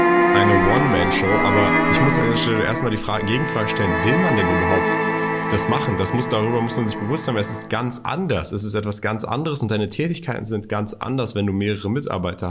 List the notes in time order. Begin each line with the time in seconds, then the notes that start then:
Already playing: D2 F3 B3 F4
0.45 C4
0.69 G4
1.26 E2 E3 D4 G#4
3.14 A2 E3 C4 A4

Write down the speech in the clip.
eine One-Man-Show. Aber ich muss an dieser Stelle erstmal die Frage, Gegenfrage stellen, will man denn überhaupt das machen. Das muss, darüber muss man sich bewusst sein, weil es ist ganz anders. Es ist etwas ganz anderes und deine Tätigkeiten sind ganz anders, wenn du mehrere Mitarbeiter